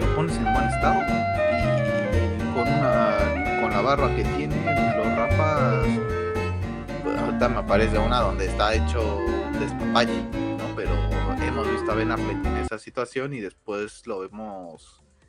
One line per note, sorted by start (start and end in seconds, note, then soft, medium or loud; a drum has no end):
0.00 0.16 G#1 medium
0.00 0.12 D#3 medium
0.00 0.12 F#3 medium
0.00 0.12 C4 medium
0.00 0.12 D#4 medium
0.00 0.12 G#4 medium
0.00 0.24 G#4 medium
0.17 muted upright bass stroke soft
0.28 0.54 G1 medium
0.28 0.47 D3 medium
0.28 0.47 F3 medium
0.28 0.47 A#3 medium
0.28 0.47 D4 medium
0.28 0.47 G4 medium
0.46 0.69 G5 loud
0.54 0.80 C2 medium
0.54 0.65 D3 medium
0.54 0.65 F3 medium
0.54 0.65 A#3 medium
0.54 0.66 D4 medium
0.54 0.66 G4 loud
0.72 0.86 F5 medium
0.81 0.95 A#1 medium
0.81 1.00 D3 medium
0.81 1.00 F3 medium
0.81 1.00 A#3 medium
0.81 1.00 D4 medium
0.81 1.00 G4 medium
0.81 1.02 G5 loud
0.96 muted upright bass stroke soft
1.01 1.36 F5 medium
1.07 1.33 G2 medium
1.07 1.18 D3 medium
1.07 1.18 F3 medium
1.07 1.18 A#3 medium
1.07 1.18 D4 medium
1.07 1.18 G4 medium
1.33 1.59 F2 medium
1.33 1.53 F3 medium
1.33 1.53 C4 medium
1.33 1.53 D#4 medium
1.33 1.53 G#4 medium
1.38 1.50 D#5 medium
1.52 1.66 F5 medium
1.60 1.86 C3 medium
1.60 1.71 F3 medium
1.60 1.71 C4 medium
1.60 1.72 D#4 medium
1.60 1.72 G#4 medium
1.64 1.79 D#5 medium
1.78 2.07 D5 medium
1.86 2.12 A#2 medium
1.86 2.06 F3 medium
1.86 2.06 G#3 medium
1.86 2.06 D4 medium
1.86 2.06 F4 medium
1.86 2.06 A#4 medium
2.05 2.15 C5 medium
2.12 2.38 F2 medium
2.12 2.23 F3 medium
2.12 2.23 G#3 medium
2.12 2.23 D4 medium
2.12 2.23 F4 medium
2.12 2.24 A#4 medium
2.16 2.34 A#4 medium
2.39 2.65 G2 medium
2.39 2.58 D#3 medium
2.39 2.58 G3 medium
2.39 2.58 A#3 medium
2.39 2.58 D4 medium
2.39 2.58 G4 medium
2.56 2.84 F5 medium
2.65 2.91 C2 medium
2.65 2.76 D#3 medium
2.65 2.76 G3 medium
2.65 2.76 A#3 medium
2.65 2.76 D4 medium
2.65 2.77 G4 medium
2.83 3.11 D#5 medium
2.92 3.17 D2 medium
2.92 3.11 D#3 medium
2.92 3.11 G3 medium
2.92 3.11 A#3 medium
2.92 3.11 D4 medium
2.92 3.11 G4 medium
3.10 3.38 D5 medium
3.18 3.44 D#2 medium
3.18 3.29 D#3 medium
3.18 3.29 G3 medium
3.18 3.29 A#3 medium
3.18 3.29 D4 medium
3.18 3.30 G4 medium
3.36 3.88 F#5 medium
3.45 3.70 D2 medium
3.45 3.63 D3 medium
3.45 3.63 A3 medium
3.45 3.64 C4 medium
3.45 3.64 F#4 medium
3.45 3.64 A4 medium
3.71 3.96 A#1 medium
3.71 3.81 D3 medium
3.71 3.81 A3 medium
3.71 3.82 C4 medium
3.71 3.82 F#4 medium
3.71 3.82 A4 medium
3.97 4.23 C2 medium
3.97 4.16 D3 medium
3.97 4.16 A3 medium
3.97 4.16 C4 medium
3.97 4.16 F#4 medium
3.97 4.17 A4 medium
4.24 4.49 D2 medium
4.24 4.34 D3 medium
4.24 4.34 A3 medium
4.24 4.35 C4 loud
4.24 4.35 F#4 medium
4.24 4.35 A4 loud
4.50 4.76 G2 medium
4.50 4.69 D3 medium
4.50 4.69 F3 medium
4.50 4.69 A#3 medium
4.50 4.69 D4 medium
4.50 4.69 G4 medium
4.67 4.93 F5 loud
4.76 5.02 D#2 medium
4.76 4.87 D3 medium
4.76 4.87 F3 medium
4.76 4.87 A#3 medium
4.76 4.87 D4 medium
4.76 4.87 G4 medium
4.91 5.05 D#5 medium
5.03 5.17 F2 medium
5.03 5.21 D3 medium
5.03 5.22 F3 medium
5.03 5.22 A#3 medium
5.03 5.22 D4 medium
5.03 5.22 G4 medium
5.03 5.19 F5 loud
5.17 5.55 D5 loud
5.17 muted upright bass stroke soft
5.29 5.55 G2 medium
5.29 5.40 D3 medium
5.29 5.41 F3 medium
5.29 5.41 A#3 medium
5.29 5.41 D4 medium
5.29 5.41 G4 medium
5.56 5.81 C3 medium
5.56 5.75 C3 medium
5.56 5.75 G3 medium
5.56 5.75 A#3 medium
5.56 5.75 D#4 medium
5.56 5.75 G4 medium
5.56 5.70 C5 medium
5.71 5.98 A#4 medium
5.82 6.08 A#2 medium
5.82 5.93 C3 medium
5.82 5.93 G3 medium
5.82 5.93 A#3 medium
5.82 5.93 D#4 medium
5.82 5.93 G4 medium
5.97 6.50 A4 medium
6.09 6.34 F2 medium
6.09 6.27 F3 medium
6.09 6.28 C4 medium
6.09 6.28 D#4 medium
6.09 6.28 A4 medium
6.35 6.61 F#2 medium
6.35 6.45 F3 medium
6.35 6.46 C4 medium
6.35 6.46 D#4 medium
6.35 6.46 A4 loud
6.61 7.04 G1 medium
6.61 6.80 D3 medium
6.61 6.80 F3 soft
6.61 6.81 A#3 medium
6.61 6.81 D4 medium
6.61 6.81 G4 medium
6.88 6.98 D3 medium
6.88 6.99 F3 medium
6.88 6.99 A#3 medium
6.88 6.99 D4 medium
6.88 6.99 G4 medium
7.03 7.32 D4 medium
7.14 7.37 A1 medium
7.14 7.33 D3 medium
7.14 7.34 F3 medium
7.14 7.34 A#3 medium
7.14 7.34 D4 medium
7.14 7.34 G4 medium
7.30 7.60 A#3 medium
7.40 7.63 G1 medium
7.40 7.51 D3 medium
7.40 7.51 F3 medium
7.40 7.52 A#3 medium
7.40 7.52 D4 medium
7.40 7.52 G4 medium
7.58 7.71 A3 medium
7.67 8.10 F1 medium
7.67 7.86 F3 medium
7.67 8.22 G#3 medium
7.67 7.86 C4 medium
7.67 7.87 D#4 medium
7.67 7.87 G#4 medium
7.94 8.04 F3 medium
7.94 8.05 C4 medium
7.94 8.05 D#4 medium
7.94 8.05 G#4 medium
8.20 8.63 A#1 medium
8.20 8.39 F3 medium
8.20 8.39 G#3 medium
8.20 8.39 D4 medium
8.20 8.39 F4 medium
8.20 8.39 A#4 medium
8.46 8.57 F3 medium
8.46 8.57 G#3 medium
8.46 8.57 D4 medium
8.46 8.58 F4 medium
8.46 8.58 A#4 medium
8.72 9.16 D#2 medium
8.72 8.92 D#3 medium
8.72 8.92 G3 medium
8.72 8.92 A#3 medium
8.72 8.92 D4 medium
8.72 8.92 G4 medium
9.00 9.10 D#3 medium
9.00 9.11 G3 medium
9.00 9.11 A#3 medium
9.00 9.11 D4 medium
9.00 9.11 G4 medium
9.16 9.43 F4 medium
9.26 9.49 D2 medium
9.26 9.45 D#3 medium
9.26 9.45 G3 medium
9.26 9.45 A#3 medium
9.26 9.46 D4 medium
9.26 9.46 G4 medium
9.42 9.71 D4 medium
9.53 9.75 C2 medium
9.53 9.63 D#3 medium
9.53 9.64 G3 medium
9.53 9.64 A#3 medium
9.53 9.64 D4 medium
9.53 9.64 G4 medium
9.69 9.80 C4 medium
9.80 10.22 A#1 medium
9.80 9.98 F3 medium
9.80 9.98 G#3 medium
9.80 10.30 A#3 medium
9.80 9.98 C#4 medium
9.80 9.98 F4 medium
9.80 9.99 A#4 medium
10.06 10.16 F3 medium
10.06 10.17 G#3 medium
10.06 10.17 C#4 medium
10.06 10.17 F4 medium
10.06 10.17 A#4 medium
10.32 10.75 A1 medium
10.32 10.51 E3 medium
10.32 10.51 G3 medium
10.32 10.51 C#4 medium
10.32 10.51 E4 medium
10.32 10.51 A4 medium
10.58 10.69 E3 medium
10.58 10.69 G3 medium
10.58 10.69 C#4 medium
10.58 10.69 E4 medium
10.58 10.70 A4 medium
10.85 11.27 G#1 medium
10.85 11.03 D#3 medium
10.85 11.04 G3 medium
10.85 11.04 C4 medium
10.85 11.04 D#4 medium
10.85 11.04 G#4 medium
11.11 11.22 D#3 medium
11.11 11.22 G3 medium
11.11 11.22 C4 medium
11.11 11.22 D#4 medium
11.11 11.22 G#4 medium
11.27 11.38 C4 medium
11.36 11.80 D#2 medium
11.36 11.56 D#3 medium
11.36 11.56 G3 medium
11.36 11.56 C4 medium
11.36 11.56 D#4 medium
11.36 11.55 D#4 medium
11.36 11.56 G#4 medium
11.54 11.64 G#4 medium
11.63 11.74 D#3 medium
11.63 11.75 G3 medium
11.63 11.75 C4 medium
11.63 11.75 D#4 medium
11.63 11.82 G4 medium
11.63 11.75 G#4 medium
11.81 11.90 F4 medium
11.89 12.33 A1 medium
11.89 12.09 E3 medium
11.89 12.09 G3 medium
11.89 12.09 C4 medium
11.89 12.15 E4 medium
11.89 12.09 E4 medium
11.89 12.09 A4 medium
12.16 12.27 E3 medium
12.16 12.27 G3 medium
12.16 12.27 C4 medium
12.16 12.28 E4 medium
12.16 12.28 A4 medium
12.32 12.46 D4 medium
12.43 12.68 D2 medium
12.43 12.62 D3 medium
12.43 12.62 A3 medium
12.43 12.62 C4 medium
12.43 12.68 C4 medium
12.43 12.62 F#4 medium
12.43 12.62 A4 medium